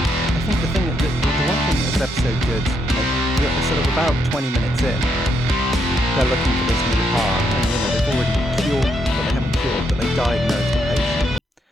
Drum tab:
CC |x---x---x---x-x-|----x---x---x---|x---x---x---x---|x---x---x-------|
SD |----------------|o---------------|----------------|o-----------o---|
T2 |----------------|----------------|----------------|--------------o-|
FT |----------------|----------------|----------------|---------------o|
BD |o-o-o-o-o-o---o-|o-o-o-o-o---o---|o-o---o-o-o-o-o-|o-o-o-o-o-o-----|

CC |x---x---x---x---|x---x---x---x---|
SD |--------o-------|--------o-------|
T2 |----------------|----------------|
FT |----------------|----------------|
BD |o--o--o---o-o-o-|o--o--o---o-o-o-|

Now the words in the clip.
I think the thing the the one thing that this episode did make you know, sort of about twenty minutes in, they're looking for this new heart, and you know they've already cured. Well, they haven't cured, but they've diagnosed a patient,